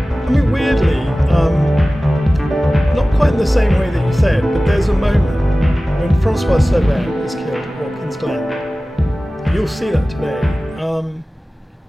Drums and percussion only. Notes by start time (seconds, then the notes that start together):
0.11 open hi-hat, shaker
0.23 closed hi-hat, shaker
0.34 kick, closed hi-hat, shaker
0.47 closed hi-hat, shaker
0.59 open hi-hat, shaker
0.71 closed hi-hat, shaker
0.83 kick, clap, closed hi-hat, shaker
0.96 closed hi-hat, shaker
1.06 open hi-hat, shaker
1.19 closed hi-hat, shaker
1.31 kick, closed hi-hat, shaker
1.43 closed hi-hat, shaker
1.55 open hi-hat, shaker
1.67 closed hi-hat, shaker
1.78 kick, clap, closed hi-hat, shaker
1.91 closed hi-hat, shaker
2.02 open hi-hat, shaker
2.15 closed hi-hat, shaker
2.26 kick, closed hi-hat, shaker
2.39 closed hi-hat, shaker
2.50 open hi-hat, shaker
2.63 closed hi-hat, shaker
2.75 kick, clap, closed hi-hat, shaker
2.88 closed hi-hat, shaker
2.98 open hi-hat, shaker
3.11 closed hi-hat, shaker
3.22 kick, closed hi-hat, shaker
3.35 closed hi-hat, shaker
3.47 open hi-hat, shaker
3.59 closed hi-hat, shaker
3.70 kick, clap, closed hi-hat, shaker
3.83 closed hi-hat, shaker
3.95 open hi-hat, shaker
4.07 closed hi-hat, shaker
4.18 kick, closed hi-hat, shaker
4.31 closed hi-hat, shaker
4.43 open hi-hat, shaker
4.55 closed hi-hat, shaker
4.67 kick, clap, closed hi-hat, shaker
4.80 closed hi-hat, shaker
4.90 open hi-hat, shaker
5.03 closed hi-hat, shaker
5.14 kick, closed hi-hat, shaker
5.27 closed hi-hat, shaker
5.39 open hi-hat, shaker
5.51 closed hi-hat, shaker
5.62 kick, clap, closed hi-hat, shaker
5.75 clap, closed hi-hat, shaker
5.87 open hi-hat, shaker
5.99 closed hi-hat, shaker
6.10 kick, closed hi-hat, shaker
6.23 closed hi-hat, shaker
6.34 open hi-hat, shaker
6.47 closed hi-hat, shaker
6.58 kick, snare, closed hi-hat, shaker
6.65 snare
6.71 snare, closed hi-hat, shaker
6.77 snare
6.82 snare, open hi-hat, shaker
6.89 snare
6.95 snare, shaker
7.01 snare
7.54 clap
8.50 clap
8.99 kick
9.46 kick, clap
9.94 kick
10.43 kick, clap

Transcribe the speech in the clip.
I mean, weirdly, um, not quite in the same way that you say it, but there's a moment when Francois Cevert is killed at Watkins Glen. You'll see that today. Um,